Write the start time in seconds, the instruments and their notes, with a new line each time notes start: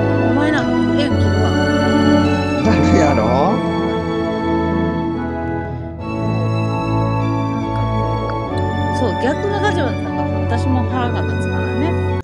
Already playing: double bass section G#1, cello section G#2, harp G#2 G#3 B3 E4 B4 E5, bassoon E3, french horn section B3 E4, clarinet B3, viola section C#4 F#4, violin section E4 E5 A5, oboe B4, flute section E5
0.09 harp B5
0.28 viola section B3 E4, violin section E4 E5 B5, harp E5
0.50 harp B4
0.70 harp E4
0.91 harp B3
1.10 double bass section F#1, harp F#2, cello section F#2, bassoon F#3, french horn section A3 D4, viola section A3 D4, clarinet D4, violin section A4 F#5 F#6, oboe A4, flute section D5
1.30 harp F#3
1.48 harp D4
1.67 harp F#4
1.85 harp A4, violin section G#5
2.05 harp D5
2.24 harp F#5, violin section E6
2.44 harp A5
2.61 double bass section F1, harp F2, cello section F2, bassoon F3, viola section A3 D#4, french horn section D#4, clarinet D#4, oboe A4, violin section A4 A5 D6
2.66 flute section F5
2.84 harp F3
3.05 harp D#4
3.26 harp F3
3.46 double bass section E1, harp E2, cello section E2, bassoon E3, viola section A3 E4, french horn section E4, clarinet E4, violin section A4 E5 C#6, oboe A4, flute section A5
3.67 harp E3
3.89 harp C#4
4.10 harp E4
4.31 harp A4
4.53 harp C#5
4.74 harp E5
4.93 harp A5
5.14 harp E2, bassoon E3, french horn section G#3, viola section B3 E4, clarinet E4, violin section G#4 E5, oboe B4, flute section G#5
5.35 harp B2
5.56 harp B3
5.77 harp E4
5.98 double bass section A1, cello section A2, harp A2, bassoon E3, viola section C#4 E4, violin section C#5 E6, flute section A5
6.02 french horn section A3 C#4, clarinet E4, oboe C#5
6.19 harp E3, viola section A3 C#4, violin section A4 E5
6.41 harp C#4, viola section C#4 E4, violin section C#5
6.61 viola section A3 C#4, harp E4, violin section A4 E5
6.81 double bass section A1, cello section A2, viola section C#4 E4, harp A4, violin section C#5
7.01 viola section A3 C#4, violin section A4 E5, harp C#5
7.20 viola section C#4 E4, violin section C#5 D6, harp E5
7.39 viola section A3 C#4, violin section A4 E5, harp A5
7.61 double bass section A1, cello section A2, bassoon E3, viola section C#4 E4, clarinet E4, violin section C#5 C#6, oboe C#5, harp E5, flute section A5
7.81 viola section A3 C#4, violin section A4 E5, harp C#5
8.01 viola section C#4 E4, harp A4, violin section C#5
8.25 viola section A3 C#4, harp C#4, violin section A4 E5
8.46 double bass section F#1, harp F#2, cello section F#2, viola section F#3 F#4, bassoon F#3, clarinet D4, french horn section D4, violin section F#4 D5, flute section A5
8.51 oboe D5, violin section A6
8.68 harp F#3, viola section A3 D4, violin section A4 F#5
8.88 viola section F#3 F#4, harp D4, violin section F#4 D5
9.08 viola section A3 D4, harp F#4, violin section A4 F#5
9.27 double bass section F#1, cello section F#2, viola section F#3 F#4, violin section F#4 D5, harp A4
9.34 violin section B6
9.41 violin section A6
9.46 viola section A3 D4, violin section A4 F#5, harp D5
9.51 violin section G#6
9.61 violin section A6
9.66 viola section F#3 F#4, violin section F#4 D5 G#6, harp F#5
9.85 viola section A3 D4, violin section A4 F#5 D6, harp A5
10.04 double bass section F#1, cello section F#2, viola section F#3 F#4, bassoon F#3, clarinet D4, violin section F#4 D5 A5, oboe D5, harp F#5, flute section A5
10.25 viola section A3 D4, harp D5
10.29 violin section A4 F#5
10.46 viola section F#3 F#4, clarinet E4, harp A4
10.50 violin section F#4 D5
10.68 viola section A3 D4, harp D4
10.72 violin section A4 F#5
10.87 double bass section F#1, cello section F#2, harp F#2, viola section A3 F#4, french horn section A3 B3, clarinet F#4
10.91 bassoon F#3, oboe B4, violin section B4 D#6, flute section A5
11.08 harp F#3, viola section B3 D#4
11.13 violin section A4 D#5
11.28 viola section A3 F#4, harp B3
11.32 violin section B4
11.48 viola section B3 D#4, harp F#4
11.52 violin section A4 D#5
11.68 double bass section F#1, cello section F#2, viola section A3 F#4, harp A4
11.73 violin section B4
11.88 viola section B3 D#4, harp B4
11.92 violin section A4 D#5
12.07 viola section A3 F#4, harp F#5, violin section C#6
12.13 violin section B4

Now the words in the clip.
お前なんかと縁切るわみたいな。なるやろ、うん、うん、うんそう。なんかこう、そう逆の立場だったから私も腹が立つからね。